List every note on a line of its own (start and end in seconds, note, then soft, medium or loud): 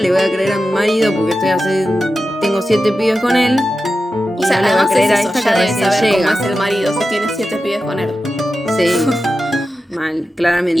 0.00 0.14 C#3 medium
0.00 0.14 C#4 medium
0.00 0.18 C#5 loud
0.00 0.14 C#5 medium
0.15 0.39 A3 medium
0.15 0.39 A4 medium
0.15 0.46 C#5 medium
0.15 0.39 A5 medium
0.45 0.68 C#3 medium
0.45 0.68 C#4 medium
0.45 0.88 C5 medium
0.45 0.68 C#5 medium
0.72 0.96 A3 medium
0.72 0.96 A4 medium
0.72 0.96 A5 medium
0.88 0.93 D#5 medium
1.00 1.12 D3 medium
1.00 1.12 D4 medium
1.00 1.31 C#5 loud
1.00 1.13 D5 medium
1.15 1.38 A2 medium
1.15 1.38 A3 medium
1.15 1.39 A4 medium
1.31 1.57 A5 loud
1.43 1.55 C#3 medium
1.43 1.55 C#4 medium
1.43 1.55 C#5 medium
1.57 1.81 D3 medium
1.57 1.81 D4 medium
1.57 1.81 D5 medium
1.57 2.00 G5 medium
1.85 1.97 A2 medium
1.85 1.97 A3 medium
1.85 1.97 A4 loud
1.99 2.23 D3 medium
1.99 2.23 D4 medium
1.99 2.23 D5 medium
1.99 2.06 F#5 medium
2.16 2.42 D#5 loud
2.28 2.40 D#3 medium
2.28 2.40 D#4 medium
2.28 2.40 D#5 medium
2.42 2.65 A#3 medium
2.42 2.66 A#4 medium
2.42 2.72 D#5 medium
2.42 2.66 A#5 medium
2.70 2.94 C3 medium
2.70 2.94 C4 medium
2.70 2.94 C5 medium
2.70 3.12 D5 medium
2.99 3.22 A3 medium
2.99 3.23 A4 medium
2.99 3.23 A5 medium
3.16 3.21 F5 medium
3.28 3.40 F3 medium
3.28 3.40 F4 medium
3.28 3.40 F5 medium
3.28 3.55 G5 loud
3.42 3.65 A2 medium
3.42 3.65 A3 medium
3.42 3.65 A4 medium
3.58 3.77 A5 loud
3.70 3.81 D3 medium
3.70 3.81 D4 medium
3.70 3.82 D5 medium
3.78 3.85 A5 medium
3.84 4.07 F3 medium
3.84 4.07 F4 medium
3.84 4.08 F5 medium
3.84 4.24 A#5 loud
4.12 4.24 A2 medium
4.12 4.24 A3 medium
4.12 4.24 A4 medium
4.26 4.50 F3 medium
4.26 4.50 F4 medium
4.26 4.50 F5 medium
4.42 4.68 G5 loud
4.55 4.67 C3 medium
4.55 4.67 C4 medium
4.55 4.67 C5 medium
4.69 4.92 A3 medium
4.69 4.93 A4 medium
4.69 5.42 A5 loud
4.69 4.93 A5 medium
4.97 5.21 C3 medium
4.97 5.21 C4 medium
4.97 5.21 C5 medium
5.26 5.49 A3 medium
5.26 5.49 A4 medium
5.26 5.50 A5 medium
5.41 5.46 C5 medium
5.54 5.66 F#3 medium
5.54 5.66 F#4 medium
5.54 5.81 B4 loud
5.54 5.66 F#5 medium
5.68 5.91 B2 medium
5.68 5.92 B3 medium
5.68 5.92 B4 medium
5.85 6.10 G5 loud
5.96 6.08 D3 medium
5.96 6.08 D4 medium
5.96 6.09 D5 medium
6.10 6.34 F#3 medium
6.10 6.34 F#4 medium
6.10 6.25 E5 medium
6.10 6.34 F#5 medium
6.27 6.41 F#5 medium
6.39 6.51 B2 medium
6.39 6.51 B3 medium
6.39 6.51 B4 medium
6.39 6.47 E5 medium
6.53 6.76 F#3 medium
6.53 6.76 F#4 medium
6.53 6.61 D5 medium
6.53 6.77 F#5 medium
6.70 6.84 B4 medium
6.82 6.94 D3 medium
6.82 6.94 D4 medium
6.82 6.94 D5 medium
6.86 6.99 D5 loud
6.96 7.19 B3 medium
6.96 7.19 B4 medium
6.96 7.20 B5 medium
7.01 7.27 E5 loud
7.24 7.48 E3 medium
7.24 7.48 E4 medium
7.24 7.33 B4 medium
7.24 7.48 E5 medium
7.43 7.80 C#5 medium
7.53 7.76 C#4 medium
7.53 7.76 C#5 medium
7.53 7.76 C#6 medium
7.81 7.93 D3 medium
7.81 7.93 D4 medium
7.81 7.93 D5 medium
7.95 8.19 A2 medium
7.95 8.19 A3 medium
7.95 8.19 A4 medium
8.24 8.35 C#3 medium
8.24 8.36 C#4 medium
8.24 8.36 D4 medium
8.24 8.38 C#5 medium
8.38 8.61 C#3 medium
8.38 8.61 C#4 medium
8.38 8.61 D4 medium
8.38 8.52 D5 loud
8.53 8.67 C#5 medium
8.65 8.89 A2 medium
8.65 8.89 A3 medium
8.65 8.89 A4 medium
8.65 8.94 E5 medium
8.93 9.17 A#2 medium
8.93 9.18 A#3 loud
8.93 9.18 A#4 medium
9.11 9.24 F5 medium
9.24 9.47 D3 medium
9.24 9.47 D4 medium
9.24 9.47 F4 medium
9.24 9.37 G5 loud
9.39 9.52 F5 medium
9.52 9.68 C#3 medium
9.52 9.68 C#4 medium
9.52 9.68 E4 medium
9.52 9.68 G#5 medium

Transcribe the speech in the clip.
le voy a creer a mi marido porque estoy hace, tengo siete pibes con él. Y o sea, no le voy a creer a esta ya que saber llega. cómo es el marido si tiene siete pibes con él. Sí. Mal, claramente.